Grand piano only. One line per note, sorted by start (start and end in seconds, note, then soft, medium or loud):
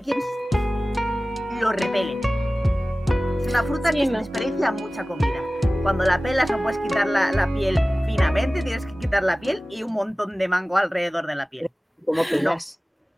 0.52 1.70 G#3 medium
0.52 1.71 B3 medium
0.52 1.70 F#4 medium
0.52 1.71 A#4 medium
1.79 2.97 G#3 medium
1.79 2.99 B3 medium
1.79 2.98 F#4 soft
1.79 2.98 G#4 medium
3.07 4.25 F#3 medium
3.07 4.26 C#4 medium
3.07 4.26 E4 medium
3.07 4.26 B4 medium
4.34 5.52 F#3 medium
4.34 5.53 C#4 medium
4.34 5.53 E4 medium
4.34 5.54 C#5 medium
5.62 6.80 E3 medium
5.62 6.81 C#4 medium
5.62 6.81 F#4 medium
5.62 5.71 G4 medium
5.72 6.85 G#4 medium
6.89 8.07 E3 medium
6.89 8.08 C#4 soft
6.89 8.09 F#4 soft
6.89 8.09 G#4 medium
8.17 9.35 C#3 medium
8.17 9.36 B3 medium
8.17 9.36 E4 medium
8.17 9.37 D#5 medium
9.44 10.64 E3 medium
9.44 10.63 B3 medium
9.44 10.63 C#4 medium
9.44 10.64 F#4 medium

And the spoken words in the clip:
quien lo repele. Es una fruta Sí, que no. desperdicia mucha comida. Cuando la pelas no puedes quitar la, la piel finamente, tienes que quitar la piel y un montón de mango alrededor de la piel. ¿Cómo pelas?